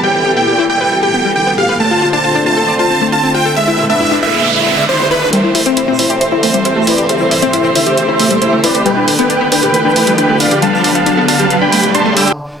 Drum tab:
HH |----------------|----------------|----------------|x-oxx-oxx-oxx-ox|

HH |x-oxx-oxx-oxx-ox|x-oxx-oxx-oxx-ox|x-oxx-oxx-oxx-ox|